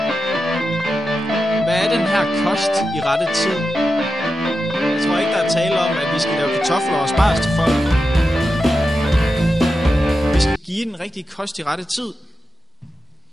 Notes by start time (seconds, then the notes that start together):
Already playing: E5
0.09 C3 G3 C4 C5
0.33 E3 B3 E4 D5
0.56 C5
0.60 A2 E3
0.80 C5
0.85 D3 A3 D4
1.07 D5
1.30 A2 E5
1.34 E3 A3
1.58 A2 E3
1.81 E3 B3 E4
2.06 D3 A3 D4 D5
2.54 G3 D4 G4
2.77 A2 E3 G5
3.03 E5
3.27 A2 E3 A3 D5
3.50 A2 E3 C5
3.75 D3 A3 D4 E5
3.99 C3 G3 C4 C5
4.20 E3 D5
4.25 B3 E4
4.45 C5
4.50 A2 E3
4.71 D3 C5
4.75 A3 D4
4.93 D5
5.18 E5
5.23 A2 E3 A3
5.47 A2 E3
5.72 E3 B3 E4
5.92 E3 D5
5.97 B3 E4
6.21 A2 E3 A3
6.44 C3 G3 C4
6.61 F#5
6.66 G5
7.14 A1 E5, kick, open hi-hat
7.18 A2 E3 A3
7.38 D5
7.42 A1 A2 E3, open hi-hat
7.61 D5
7.66 D2 D3 A3 D4, snare, open hi-hat
7.86 C5
7.91 C2 C3 G3 C4, kick, open hi-hat
8.15 E2 E3 B3 E4, kick, open hi-hat
8.36 D5
8.40 A1 A2 E3, snare, open hi-hat
8.61 D3 E5, snare, open hi-hat
8.65 D2 A3 D4
8.84 D5, open hi-hat
9.04 B4 C5
9.12 A1 A2 E3 A3, kick, open hi-hat
9.36 A1 A2 E3, open hi-hat
9.60 E2 E3 B3 E4, snare, open hi-hat
9.85 D2 D3 A3 D4, kick, open hi-hat
10.09 open hi-hat
10.33 G2 G3 D4 G4, kick, snare, open hi-hat